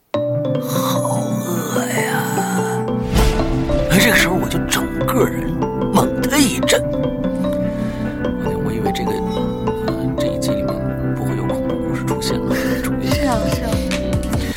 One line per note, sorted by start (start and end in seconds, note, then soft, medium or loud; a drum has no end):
0.14 3.35 B2 medium
0.14 0.54 B2 medium
0.14 3.35 F#3 medium
0.14 3.35 A3 medium
0.14 3.35 D4 medium
0.14 0.43 D4 medium
0.14 0.43 D5 loud
0.35 1.36 D3 medium
0.45 0.54 C4 medium
0.45 0.54 C5 medium
0.55 0.94 B2 medium
0.55 0.74 B3 medium
0.55 0.73 B4 medium
0.75 1.76 F#3 medium
0.75 0.94 C4 medium
0.75 0.94 C5 medium
0.95 1.75 B2 medium
0.95 1.73 D4 medium
0.95 1.73 D5 medium
1.16 2.17 A3 medium
1.56 2.58 B3 medium
1.76 2.16 B2 medium
1.76 1.95 B3 medium
1.76 1.95 B4 medium
1.96 2.37 D3 medium
1.96 2.35 A4 medium
1.96 2.35 A5 medium
2.17 2.56 B2 medium
2.37 3.39 F#3 medium
2.37 2.56 G4 medium
2.37 2.56 G5 medium
2.57 3.38 B2 medium
2.57 2.86 A4 medium
2.57 2.87 A5 medium
2.78 3.39 A3 medium
2.88 3.17 B3 medium
2.88 3.17 B4 medium
3.18 3.39 B3 medium
3.18 3.37 A4 medium
3.18 3.37 A5 medium
3.38 3.79 C3 medium
3.38 6.60 C3 medium
3.38 6.60 G3 medium
3.38 6.60 B3 medium
3.38 6.60 E4 medium
3.38 3.68 E4 medium
3.38 3.68 E5 loud
3.59 4.60 E3 medium
3.69 3.79 D4 medium
3.69 3.78 D5 medium
3.79 4.19 C3 medium
3.79 3.98 C4 medium
3.79 3.98 C5 medium
4.00 5.01 G3 medium
4.00 4.19 D4 medium
4.00 4.18 D5 medium
4.20 4.99 C3 medium
4.20 4.97 E4 medium
4.20 4.97 E5 medium
4.40 5.41 B3 medium
4.80 5.82 E4 medium
5.01 5.40 C3 medium
5.01 5.20 C4 medium
5.01 5.19 C5 medium
5.21 6.23 E3 medium
5.21 5.60 B3 medium
5.21 5.59 B4 medium
5.41 5.81 C3 medium
5.62 6.63 G3 medium
5.62 5.80 A4 medium
5.62 5.81 A5 medium
5.81 6.63 C3 medium
5.81 6.01 B3 medium
5.81 6.00 B4 medium
6.02 6.43 B3 medium
6.02 6.21 C4 medium
6.02 6.21 C5 medium
6.23 6.61 B3 medium
6.23 6.61 B4 medium
6.43 6.63 C4 medium
6.63 9.84 B2 medium
6.63 7.03 B2 medium
6.63 9.84 F#3 medium
6.63 9.84 A3 medium
6.63 9.84 D4 medium
6.63 6.92 D4 medium
6.63 6.91 D5 loud
6.83 7.23 D3 medium
6.93 7.03 C4 medium
6.93 7.03 C5 medium
7.03 7.42 B2 medium
7.03 7.22 B3 medium
7.03 7.22 B4 medium
7.24 8.25 F#3 medium
7.24 7.43 C4 medium
7.24 7.42 C5 medium
7.44 8.24 B2 medium
7.44 8.22 D4 medium
7.44 8.21 D5 medium
7.64 8.66 A3 medium
8.05 9.06 B3 medium
8.25 8.64 B2 medium
8.25 8.44 B3 medium
8.25 8.43 B4 medium
8.45 8.86 D3 medium
8.45 8.84 A4 medium
8.45 8.84 A5 medium
8.65 9.05 B2 medium
8.86 9.88 F#3 medium
8.86 9.04 G4 medium
8.86 9.05 G5 medium
9.06 9.87 B2 medium
9.06 9.35 A4 medium
9.06 9.35 A5 medium
9.27 9.87 A3 medium
9.37 9.66 B3 medium
9.37 9.65 B4 medium
9.67 9.87 B3 medium
9.67 9.86 A4 medium
9.67 9.86 A5 medium
9.87 10.27 C3 medium
9.87 13.08 C3 medium
9.87 13.08 G3 medium
9.87 13.08 B3 medium
9.87 13.08 E4 medium
9.87 10.17 E4 medium
9.87 10.16 E5 loud
10.08 11.09 E3 medium
10.18 10.27 D4 medium
10.18 10.27 D5 medium
10.27 10.67 C3 medium
10.27 10.47 C4 medium
10.27 10.46 C5 medium
10.48 11.50 G3 medium
10.48 10.67 D4 medium
10.48 10.67 D5 medium
10.68 11.48 C3 medium
10.68 11.46 E4 medium
10.68 11.46 E5 medium
10.89 11.90 B3 medium
11.29 12.30 E4 medium
11.49 11.89 C3 medium
11.49 11.68 C4 medium
11.49 11.68 C5 medium
11.70 12.71 E3 medium
11.70 12.08 B3 medium
11.70 12.08 B4 medium
11.90 12.29 C3 medium
12.10 13.12 G3 medium
12.10 12.29 A4 medium
12.10 12.29 A5 medium
12.30 13.12 C3 medium
12.30 12.49 B3 medium
12.30 12.49 B4 medium
12.50 12.91 B3 medium
12.50 12.70 C4 medium
12.50 12.69 C5 medium
12.71 13.10 B3 medium
12.71 13.09 B4 medium
12.92 13.12 C4 medium
13.11 13.51 B1 loud
13.11 13.51 B2 medium
13.11 14.53 D3 medium
13.11 14.53 A3 medium
13.11 14.53 B3 medium
13.11 13.41 D4 medium
13.11 14.53 F#4 medium
13.11 13.40 D5 loud
13.11 kick loud
13.11 closed hi-hat medium
13.11 crash loud
13.32 13.72 D3 medium
13.32 13.89 E5 medium
13.32 closed hi-hat medium
13.42 13.52 C4 medium
13.42 13.51 C5 medium
13.52 13.72 B1 loud
13.52 13.91 B2 medium
13.52 13.71 B3 medium
13.52 13.71 B4 medium
13.52 kick medium
13.52 closed hi-hat medium
13.72 14.11 B1 loud
13.72 14.53 F#3 loud
13.72 13.91 C4 medium
13.72 13.91 C5 medium
13.72 kick loud
13.72 closed hi-hat medium
13.92 14.53 B2 medium
13.92 14.53 D4 medium
13.92 14.53 D5 medium
13.92 clap loud
13.92 closed hi-hat medium
14.13 14.32 B1 loud
14.13 14.53 A3 medium
14.13 kick loud
14.13 closed hi-hat medium
14.23 closed hi-hat medium
14.33 14.53 F#2 loud
14.33 kick loud
14.33 closed hi-hat medium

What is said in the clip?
：“好饿呀。”这个时候，我就整个人猛的一震。我就我以为这个，呃，这一集里面不会有恐怖故事出现了，终于 来了。是啊，是啊。嗯，